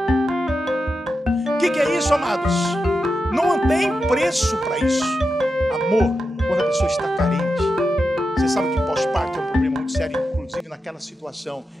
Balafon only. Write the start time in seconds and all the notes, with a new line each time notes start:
Already playing: A5
0.08 C4
0.48 D5
0.67 C5
1.06 C5
1.26 A#3
1.46 D5
1.66 C5
1.85 A#4
2.05 G5
2.45 F3
2.84 G4
3.04 F4
3.43 F4
3.63 C4
3.83 D#5
4.03 D5
4.22 C5
4.42 A5
4.81 C4
5.20 D5
5.41 C5
5.81 C5
6.00 A#3
6.39 C5
6.60 A#4
6.80 G5
7.19 F3
7.59 G4
7.78 F4
8.18 F4
8.37 C4
8.56 D#5
8.77 D5
8.96 C5
9.16 A5
9.54 C4
9.95 D5
10.14 C5
10.54 C5